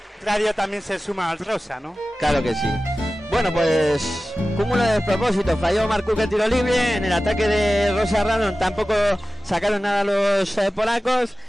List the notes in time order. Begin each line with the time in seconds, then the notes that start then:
1.96 A#4
2.16 C5
2.27 D2 D3 F3 C4 D4 A4
2.50 G5
2.62 C2 D3 F3 C4 D4 A4
2.85 F5
2.97 D2 D3 F3 C4 D4 A4 E5
3.21 D5
3.32 E2 E3 B3 D4 G#4 E5
3.54 C#5
3.67 E3 B3 D4 G#4
3.89 B4
4.01 E3 B3 D4 G#4 B4
4.25 C#5
4.36 A1 E3 G3 C#4 E4 A4
4.61 G5
4.73 E3 G3 C#4 E4 A4
4.96 F5
5.09 E3 G3 C#4 E4 A4 E5
5.31 D5
5.44 D2 D3 F3 C4 D4 A4
5.79 D3 F3 C4 D4 A4
6.15 D3 F3 C4 D4 A4
6.50 D2 D3 F3 C4 D4 A4 F5